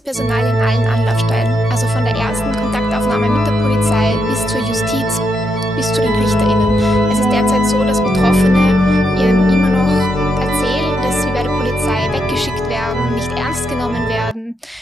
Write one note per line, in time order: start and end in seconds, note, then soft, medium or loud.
0.15 2.10 A1 medium
0.15 2.10 A2 medium
0.15 0.26 C#6 medium
0.28 0.39 A4 medium
0.40 0.51 E5 medium
0.53 0.64 A4 medium
0.66 0.76 C#6 medium
0.78 0.89 A4 medium
0.90 1.01 E5 medium
1.03 1.13 A4 medium
1.14 1.29 E3 medium
1.14 1.25 C#6 medium
1.26 1.38 A4 medium
1.39 1.50 E5 medium
1.50 1.62 A4 medium
1.64 1.75 C#6 medium
1.76 1.87 A4 medium
1.88 1.99 E5 medium
2.01 2.11 A4 medium
2.13 3.09 G#1 medium
2.13 3.09 G#2 medium
2.13 2.25 D6 medium
2.26 2.37 B4 medium
2.38 2.49 E5 medium
2.51 2.62 B4 medium
2.63 2.74 D6 medium
2.76 2.87 B4 medium
2.88 2.98 E5 medium
3.00 3.10 B4 medium
3.11 4.07 G#1 medium
3.11 4.07 G#2 medium
3.11 3.22 D6 medium
3.23 3.35 B4 medium
3.28 3.43 D4 medium
3.36 3.47 E5 medium
3.48 3.60 B4 medium
3.61 3.72 D6 medium
3.73 3.84 B4 medium
3.85 3.96 E5 medium
3.97 4.08 B4 medium
4.09 6.02 A1 medium
4.09 6.02 A2 medium
4.09 4.21 C#6 loud
4.22 4.33 A4 medium
4.34 4.45 E5 medium
4.47 4.58 A4 medium
4.59 4.70 C#6 medium
4.71 4.82 A4 medium
4.82 4.94 E5 medium
4.95 5.07 A4 medium
5.07 5.22 E3 medium
5.07 5.19 C#6 medium
5.20 5.31 A4 medium
5.31 5.43 E5 medium
5.44 5.55 A4 medium
5.56 5.68 C#6 medium
5.69 5.81 A4 medium
5.81 5.93 E5 medium
5.94 6.05 A4 medium
6.05 7.02 G#1 medium
6.05 7.02 G#2 medium
6.05 6.17 B5 loud
6.19 6.30 B4 medium
6.31 6.42 E5 medium
6.43 6.54 B4 medium
6.55 6.67 B5 medium
6.69 6.80 B4 medium
6.81 6.92 E5 medium
6.92 7.03 B4 medium
7.04 7.99 G#1 medium
7.04 7.99 G#2 medium
7.04 7.16 B5 medium
7.16 7.28 B4 medium
7.21 7.36 B3 medium
7.29 7.40 E5 medium
7.41 7.52 B4 medium
7.53 7.64 B5 medium
7.66 7.77 B4 medium
7.78 7.89 E5 medium
7.91 8.01 B4 medium
8.04 9.01 F#1 medium
8.04 9.01 F#2 medium
8.04 8.14 D6 loud
8.16 8.34 D4 medium
8.16 8.27 A4 medium
8.29 8.39 D5 medium
8.41 8.51 A4 medium
8.53 8.68 D4 medium
8.53 8.64 D6 medium
8.65 8.76 A4 medium
8.78 8.88 D5 medium
8.86 9.00 D4 medium
8.91 9.01 A4 medium
9.03 9.97 F#1 medium
9.03 9.97 F#2 medium
9.03 9.13 D6 medium
9.15 9.25 A4 medium
9.19 9.33 A3 medium
9.27 9.37 D5 medium
9.38 9.49 A4 medium
9.51 9.65 D4 medium
9.51 9.61 D6 medium
9.63 9.73 A4 medium
9.75 9.86 D5 medium
9.83 9.97 D4 medium
9.88 9.98 A4 medium
9.99 11.90 F#1 medium
9.99 11.91 F#2 medium
9.99 10.10 B5 loud
10.12 10.22 A4 medium
10.16 10.30 D4 medium
10.24 10.35 D5 medium
10.37 10.47 A4 medium
10.48 10.63 D4 medium
10.48 10.59 B5 medium
10.60 10.71 A4 medium
10.72 10.83 D5 medium
10.80 10.95 D4 medium
10.80 10.95 A4 medium
10.97 11.11 F#3 medium
10.97 11.08 B5 medium
11.09 11.27 D4 medium
11.09 11.20 A4 medium
11.22 11.32 D5 medium
11.34 11.45 A4 medium
11.47 11.61 D4 medium
11.47 11.57 B5 medium
11.59 11.69 A4 medium
11.71 11.82 D5 medium
11.80 11.93 D4 medium
11.80 11.93 A4 medium
11.95 13.89 E1 medium
11.95 13.89 E2 medium
11.95 12.06 B5 loud
12.08 12.19 G#4 medium
12.20 12.30 D5 medium
12.32 12.43 G#4 medium
12.44 12.55 B5 medium
12.56 12.67 G#4 medium
12.68 12.79 D5 medium
12.81 12.92 G#4 medium
12.93 13.08 B2 medium
12.93 13.04 B5 medium
13.06 13.16 G#4 medium
13.18 13.29 D5 medium
13.30 13.41 G#4 medium
13.42 13.53 B5 medium
13.54 13.66 G#4 medium
13.67 13.78 D5 medium
13.80 13.90 G#4 medium
13.92 14.31 A1 medium
13.92 14.31 A2 medium
13.92 14.03 A5 medium
14.05 14.16 A4 soft
14.18 14.29 C#5 medium